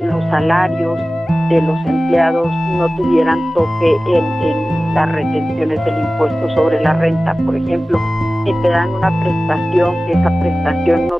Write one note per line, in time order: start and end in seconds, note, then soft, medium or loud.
0.00 1.24 A2 soft
0.00 0.27 C5 soft
0.00 0.11 F5 medium
0.09 0.58 E3 soft
0.09 1.29 E5 medium
0.39 0.87 E4 soft
0.69 1.16 C4 soft
0.99 1.45 C5 soft
1.27 1.75 E3 soft
1.27 1.84 A5 medium
1.57 2.04 E4 soft
1.85 2.33 C4 medium
1.85 2.42 G5 medium
2.15 2.61 C5 soft
2.43 2.90 E3 soft
2.43 2.99 A5 medium
2.73 3.19 E4 soft
3.00 3.48 C4 soft
3.00 3.57 B5 medium
3.31 3.59 C5 medium
3.58 5.72 A2 medium
3.58 4.14 C6 medium
3.86 4.31 E4 soft
4.13 4.58 C4 soft
4.13 5.22 A5 medium
4.42 4.85 C5 soft
4.70 5.13 E3 soft
4.96 5.39 E4 soft
5.21 5.66 C4 soft
5.21 5.51 G5 medium
5.49 5.93 C5 soft
5.76 7.89 A2 medium
5.76 6.33 F5 medium
6.03 6.47 E4 soft
6.30 6.74 C4 medium
6.30 7.40 E5 medium
6.56 7.01 C5 medium
6.84 7.28 E3 medium
7.12 7.55 E4 soft
7.38 7.82 C4 medium
7.66 7.93 C5 soft
7.93 10.08 A2 medium
7.93 8.43 C6 medium
8.21 8.64 E4 soft
8.47 8.91 C4 soft
8.47 9.05 B5 medium
8.75 9.18 C5 medium
9.02 9.46 E3 soft
9.02 10.15 A5 medium
9.29 9.73 E4 soft
9.57 10.01 C4 soft
9.85 10.13 C5 medium
10.13 11.10 F2 medium
10.13 11.10 G5 medium
10.41 10.86 D4 soft
10.70 11.10 C4 soft
10.97 11.10 C5 soft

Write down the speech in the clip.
los salarios de los empleados no tuvieran tope en, en las retenciones del impuesto sobre la renta, por ejemplo, si te dan una prestación, que esa prestación no